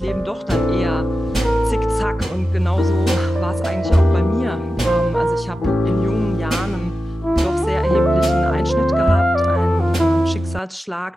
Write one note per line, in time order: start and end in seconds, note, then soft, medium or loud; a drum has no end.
0.00 0.16 G#1 medium
0.00 0.49 G#3 soft
0.00 0.49 C4 soft
0.00 0.50 F#4 soft
0.00 0.50 A#4 soft
0.00 0.31 C5 soft
0.08 0.67 D5 soft
0.20 muted upright bass stroke soft
0.49 1.31 A#1 medium
0.49 3.83 E3 soft
0.49 3.93 C4 soft
0.49 2.75 D4 soft
0.49 3.93 A4 soft
0.49 brush sweep soft
0.49 snare soft
1.34 2.16 A1 medium
1.34 snare soft
1.34 hi-hat pedal soft
1.44 1.72 A#4 medium
1.71 2.14 A4 medium
2.20 3.88 F2 medium
2.20 brush sweep soft
2.20 snare soft
2.76 3.91 D4 soft
2.76 3.92 E4 soft
2.76 3.93 A#4 soft
3.06 3.59 C5 soft
3.06 snare soft
3.06 hi-hat pedal soft
3.35 3.79 D5 soft
3.64 4.08 E5 soft
3.64 snare soft
3.85 5.60 E3 soft
3.85 5.62 A#3 soft
3.92 4.73 E2 medium
3.92 5.64 D4 soft
3.92 brush sweep soft
3.92 snare soft
3.97 5.65 G4 soft
4.77 5.59 A#1 medium
4.77 snare soft
4.77 hi-hat pedal soft
4.85 5.08 C5 medium
5.14 5.40 A#4 medium
5.61 7.32 A1 medium
5.61 7.35 E3 soft
5.61 7.35 A3 soft
5.61 7.36 C#4 soft
5.61 brush sweep soft
5.66 7.37 G4 soft
6.51 snare soft
6.51 hi-hat pedal soft
7.23 7.46 E4 medium
7.36 9.04 D2 medium
7.36 brush sweep soft
7.36 snare soft
7.45 7.65 F4 medium
7.63 7.85 A4 medium
7.83 8.08 C5 medium
7.91 10.59 F3 soft
7.91 8.76 C4 soft
7.91 10.59 D4 soft
7.95 10.59 A4 soft
8.06 8.30 E5 medium
8.22 snare soft
8.22 hi-hat pedal soft
8.29 8.52 F5 medium
8.51 8.71 A4 medium
8.70 8.95 C5 medium
8.77 10.59 C4 soft
8.93 9.17 E5 medium
9.07 10.59 F2 medium
9.07 brush sweep soft
9.16 9.36 F5 medium
9.35 9.58 D5 medium
9.57 9.82 A4 medium
9.80 9.94 F4 medium
9.94 snare soft
9.94 hi-hat pedal soft
9.99 10.32 E4 medium